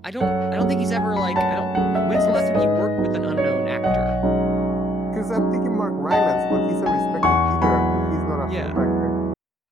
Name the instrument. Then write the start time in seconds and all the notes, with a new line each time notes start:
grand piano
Already playing: F#2 F#3 A3 E4 C#5
0.20 F#2 A4 C#5 F#5
0.59 F#3 A3 C#4 G#4
0.96 G#5
1.16 B5
1.36 C#5 F#5 A5
1.75 F#3 A3 C#4 G#4 F#5
1.95 E5
2.14 D#5
2.34 C#5
2.55 G#2 G#4 B4 D#5
2.98 F#3 G#3 B3 D#4
3.37 C#5
3.84 B1 C#5 D#5 F#5
4.23 F#3 G#3 C#4 D#4
5.36 F#3 G#3 C#4 D#4
6.11 D#5 F#5 A5
6.50 F#3 G#3 C#4 D#4
6.86 G#5
7.23 E2 F#5 G#5 C#6
7.62 F#3 G#3 B3 E4 F#5 G#5 B5
8.76 F#3 G#3 B3 E4